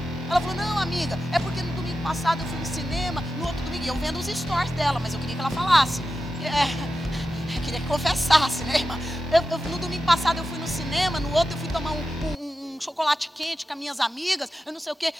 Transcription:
Already playing: fingered electric bass E1, distorted electric guitar E2 B2 E3
0.35 fingered electric bass E1, crash
1.37 fingered electric bass B1, snare, crash
1.90 distorted electric guitar E2 B2 E3
2.40 fingered electric bass G1, distorted electric guitar E2 B2 E3, crash
2.93 kick
3.44 fingered electric bass E1, distorted electric guitar E2 B2 E3, kick, crash
3.96 kick
4.47 fingered electric bass E1, crash
5.50 fingered electric bass A1, snare, crash
6.02 distorted electric guitar E2 B2 E3
6.54 fingered electric bass C2, distorted electric guitar E2 B2 E3, crash
7.05 fingered electric bass D2, kick
7.56 fingered electric bass E1, distorted electric guitar E2 B2 E3, kick, crash
8.09 kick
8.61 fingered electric bass E1, crash
9.64 fingered electric bass B1, snare, crash
10.15 distorted electric guitar E2 B2 E3
10.44 snare
10.66 fingered electric bass G1, distorted electric guitar E2 B2 E3, crash
11.18 kick
11.69 fingered electric bass E1, distorted electric guitar E2 B2 E3, kick, crash
12.21 kick

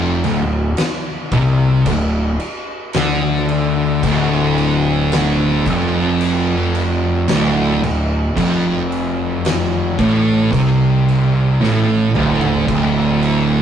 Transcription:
Already playing: picked electric bass F1, distorted electric guitar F2
0.24 picked electric bass D1, distorted electric guitar D2, snare, crash
0.77 snare, crash
1.31 picked electric bass C2, distorted electric guitar C3, kick, crash
1.86 picked electric bass D1, distorted electric guitar D2, kick, crash
2.40 crash
2.93 picked electric bass D2, distorted electric guitar D3, snare, crash
3.49 crash
4.03 picked electric bass D1, distorted electric guitar D2, kick, crash
4.58 crash
5.12 snare, crash
5.66 picked electric bass F1, distorted electric guitar F2, kick, crash
6.21 crash
6.75 crash
7.28 picked electric bass D1, distorted electric guitar D2, snare, crash
7.83 picked electric bass D1, distorted electric guitar D2, crash
8.37 picked electric bass F1, distorted electric guitar F2, kick, crash
8.92 crash
9.45 snare, crash
9.98 picked electric bass A1, distorted electric guitar A2, kick, crash
10.52 picked electric bass C2, distorted electric guitar C3, kick, crash
11.09 crash
11.61 picked electric bass A1, distorted electric guitar A2, snare
12.15 picked electric bass D1, distorted electric guitar D2, mid tom
12.41 floor tom
12.68 picked electric bass D1, distorted electric guitar D2, kick, crash
13.23 crash

